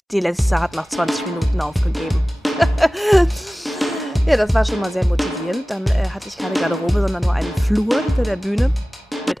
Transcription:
0.39 kick loud
0.39 closed hi-hat medium
0.57 closed hi-hat soft
0.73 closed hi-hat medium
0.92 snare soft
0.92 closed hi-hat soft
1.08 snare loud
1.08 closed hi-hat medium
1.26 closed hi-hat soft
1.42 kick medium
1.42 closed hi-hat medium
1.61 closed hi-hat medium
1.76 kick medium
1.76 closed hi-hat medium
1.95 snare soft
1.95 closed hi-hat medium
2.10 kick medium
2.10 closed hi-hat medium
2.29 closed hi-hat soft
2.45 snare medium
2.45 closed hi-hat medium
2.62 kick medium
2.62 closed hi-hat soft
2.78 closed hi-hat medium
2.97 closed hi-hat medium
3.13 kick loud
3.13 closed hi-hat medium
3.30 closed hi-hat medium
3.47 closed hi-hat medium
3.66 snare soft
3.66 closed hi-hat soft
3.81 snare medium
3.81 closed hi-hat medium
4.00 closed hi-hat soft
4.15 kick medium
4.15 closed hi-hat medium
4.34 closed hi-hat soft
4.49 kick medium
4.49 closed hi-hat medium
4.68 snare soft
4.68 closed hi-hat medium
4.84 closed hi-hat medium
5.02 kick medium
5.02 closed hi-hat soft
5.19 snare loud
5.19 closed hi-hat medium
5.37 closed hi-hat soft
5.53 closed hi-hat medium
5.71 closed hi-hat soft
5.86 kick loud
5.86 closed hi-hat medium
6.05 closed hi-hat soft
6.22 closed hi-hat medium
6.40 snare soft
6.40 closed hi-hat soft
6.55 snare loud
6.55 closed hi-hat medium
6.74 closed hi-hat soft
6.89 kick medium
6.89 closed hi-hat medium
7.08 closed hi-hat medium
7.23 kick medium
7.23 closed hi-hat medium
7.41 snare soft
7.41 closed hi-hat medium
7.57 kick medium
7.57 closed hi-hat medium
7.75 closed hi-hat soft
7.91 snare medium
7.91 closed hi-hat medium
8.08 kick medium
8.08 closed hi-hat soft
8.25 closed hi-hat medium
8.43 closed hi-hat soft
8.58 kick loud
8.58 closed hi-hat medium
8.76 closed hi-hat soft
8.93 closed hi-hat medium
9.12 snare soft
9.12 closed hi-hat soft
9.27 snare loud
9.27 closed hi-hat medium

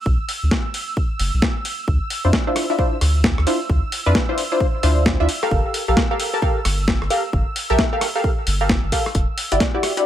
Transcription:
0.00 9.14 E6 medium
0.06 0.17 B1 loud
0.06 kick loud
0.29 open hi-hat medium
0.43 0.50 D2 medium
0.51 kick loud
0.51 snare loud
0.74 open hi-hat loud
0.97 kick loud
1.19 1.31 F#1 medium
1.19 open hi-hat loud
1.34 1.41 B1 medium
1.42 kick loud
1.42 snare loud
1.65 open hi-hat medium
1.88 1.99 D2 medium
1.88 kick loud
2.10 open hi-hat loud
2.24 2.32 F2 medium
2.24 2.39 D4 medium
2.24 2.39 E4 medium
2.24 2.39 F4 medium
2.24 2.39 C5 medium
2.33 kick loud
2.33 snare loud
2.47 2.67 D4 medium
2.47 2.67 E4 medium
2.47 2.67 F4 medium
2.47 2.67 C5 medium
2.56 cross-stick medium
2.56 open hi-hat medium
2.70 2.77 D4 medium
2.70 2.77 E4 medium
2.70 2.77 F4 medium
2.70 2.77 E5 medium
2.79 2.96 D4 medium
2.79 2.96 E4 medium
2.79 2.96 F4 medium
2.79 2.96 C5 medium
2.79 kick loud
3.01 3.34 D2 loud
3.01 cross-stick soft
3.01 open hi-hat loud
3.24 kick loud
3.24 snare loud
3.38 3.45 D2 medium
3.38 cross-stick soft
3.47 3.59 D4 medium
3.47 3.59 E4 medium
3.47 3.59 F4 medium
3.47 3.59 C5 medium
3.47 open hi-hat loud
3.69 3.81 D2 loud
3.69 kick loud
3.92 open hi-hat loud
4.06 4.13 F2 medium
4.06 4.21 D4 loud
4.06 4.21 E4 medium
4.06 4.21 F4 medium
4.06 4.21 B4 loud
4.15 kick loud
4.15 snare loud
4.29 4.44 D4 medium
4.29 4.44 E4 medium
4.29 4.44 F4 medium
4.29 4.44 C5 medium
4.38 open hi-hat loud
4.52 4.67 D4 medium
4.52 4.66 E4 medium
4.52 4.66 F4 medium
4.52 4.66 C5 medium
4.60 kick loud
4.83 5.16 D2 loud
4.83 5.17 D4 loud
4.83 5.17 E4 medium
4.83 5.17 F4 medium
4.83 5.17 C5 loud
4.83 open hi-hat loud
5.06 kick loud
5.06 snare loud
5.20 5.27 D2 medium
5.20 5.28 D4 medium
5.20 5.28 E4 medium
5.20 5.28 F4 medium
5.20 5.28 E5 loud
5.29 open hi-hat loud
5.43 5.85 G4 medium
5.43 5.85 A4 medium
5.43 5.85 A#4 medium
5.43 5.85 F5 medium
5.43 cross-stick soft
5.51 5.63 G1 loud
5.51 kick loud
5.74 open hi-hat loud
5.88 5.95 A#1 medium
5.88 6.03 G4 medium
5.88 6.03 A4 medium
5.88 6.03 A#4 medium
5.88 6.03 F5 medium
5.97 kick loud
5.97 snare loud
6.11 6.30 G4 medium
6.11 6.30 A4 medium
6.11 6.30 A#4 medium
6.11 6.30 F5 medium
6.20 open hi-hat loud
6.33 6.40 G4 medium
6.33 6.40 A4 medium
6.33 6.40 A#4 medium
6.33 6.40 A5 medium
6.42 6.60 G4 medium
6.42 6.60 A4 medium
6.42 6.60 A#4 medium
6.42 6.60 F5 medium
6.42 kick loud
6.65 6.98 G1 loud
6.65 cross-stick soft
6.65 open hi-hat loud
6.88 kick loud
6.88 snare loud
7.02 7.09 G1 medium
7.02 cross-stick soft
7.10 7.23 G4 medium
7.10 7.23 A4 medium
7.10 7.23 A#4 medium
7.10 7.23 F5 medium
7.10 open hi-hat loud
7.33 7.45 G1 loud
7.33 kick loud
7.56 open hi-hat loud
7.70 7.77 A#1 medium
7.70 7.85 G4 loud
7.70 7.85 A4 medium
7.70 7.85 A#4 medium
7.70 7.85 E5 loud
7.79 kick loud
7.79 snare loud
7.93 8.07 G4 medium
7.93 8.07 A4 medium
7.93 8.07 A#4 medium
7.93 8.07 F5 medium
8.01 cross-stick medium
8.01 open hi-hat loud
8.15 8.30 G4 medium
8.15 8.30 A4 medium
8.15 8.30 A#4 medium
8.15 8.30 F5 medium
8.24 kick loud
8.47 8.79 G1 loud
8.47 open hi-hat loud
8.61 8.69 G4 medium
8.61 8.69 A4 medium
8.61 8.69 A#4 medium
8.61 8.69 F5 medium
8.69 kick loud
8.69 snare loud
8.84 8.91 G1 medium
8.92 9.05 G4 medium
8.92 9.05 A4 medium
8.92 9.05 A#4 medium
8.92 9.05 F5 medium
8.92 kick medium
8.92 open hi-hat loud
9.06 cross-stick medium
9.15 9.26 E1 medium
9.15 10.05 E6 medium
9.15 kick loud
9.15 closed hi-hat medium
9.38 open hi-hat loud
9.52 9.59 G1 medium
9.52 9.66 E4 medium
9.52 9.66 F#4 medium
9.52 9.66 G4 medium
9.52 9.66 D5 medium
9.52 closed hi-hat medium
9.60 kick loud
9.60 snare loud
9.60 closed hi-hat medium
9.74 9.94 E4 medium
9.74 9.94 F#4 medium
9.74 9.94 G4 medium
9.74 9.94 D5 medium
9.83 cross-stick medium
9.83 open hi-hat loud
9.97 10.04 E4 medium
9.97 10.04 F#4 medium
9.97 10.04 G4 medium
9.97 10.03 D5 medium
9.97 10.04 F#5 medium
9.97 closed hi-hat medium

